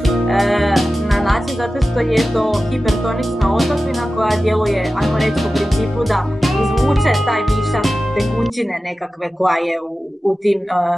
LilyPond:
<<
  \new Staff \with { instrumentName = "Synth keys" } { \time 4/4 \key bes \dorian \tempo 4 = 85 <bes ees' f' ees''>1 | <bes ees' f' ees''>2~ <bes ees' f' ees''>8 r8 <c'' ees''>16 <ees'' g''>16 <d'' f''>16 <c'' ees''>16~ | <c'' ees''>16 r2. r8. | }
  \new Staff \with { instrumentName = "Clean electric guitar" } { \time 4/4 \key bes \dorian r1 | r1 | r4 g'8. aes'16 aes'4 c''4 | }
  \new Staff \with { instrumentName = "Nylon-string guitar" } { \time 4/4 \key bes \dorian <bes, f bes ees'>8. <f bes ees'>16 <bes, f bes ees'>16 <f bes ees'>16 <bes, f bes ees'>4 <bes, f bes ees'>16 <f bes ees'>16 <bes, f bes ees'>16 <f bes ees'>16 <bes, f bes ees'>16 <f bes ees'>16 | <bes, f bes ees'>8. <f bes ees'>16 <bes, f bes ees'>8 <bes, f bes ees'>4 <bes, f bes ees'>16 <f bes ees'>16 <bes, f bes ees'>16 <f bes ees'>16 <bes, f bes ees'>16 <f bes ees'>16 | <aes, g c' ees'>8. <g c' ees'>16 <aes, g c' ees'>8 <g c' ees'>8. <g c' ees'>16 <aes, g c' ees'>16 <g c' ees'>16 <aes, g c' ees'>8 <bes, aes c' d'>8 | }
  \new Staff \with { instrumentName = "Picked electric bass" } { \clef bass \time 4/4 \key bes \dorian bes,,8. ees,4~ ees,16 f,8 bes,,4 aes,,8 | bes,,8. ees,4~ ees,16 f,8 bes,,8 d,8 ees,8 | aes,,8 aes,,8 c,8 g,,8. r16 aes,,8 aes,,8 bes,,8 | }
  \new DrumStaff \with { instrumentName = "Drums" } \drummode { \time 4/4 <hh bd>8 hh8 <hh sn>16 hh16 <hh bd>16 bd16 hh8 <hh bd>8 <hh sn>8 hh8 | <hh bd>8 hh16 bd16 <hh sn>16 hh16 hh8 hh8 hh16 sn16 sn16 sn16 sn16 sn16 | <hh bd>8 hh8 <hh sn>8 <hh bd>16 bd16 hh8 <hh bd>8 <hh sn>8 hh8 | }
>>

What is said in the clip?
e, na način zato što je to hipertonična otopina koja djeluje, ajmo reći po principu da izvuče taj višak tekućine nekakve koja je u, u tim e,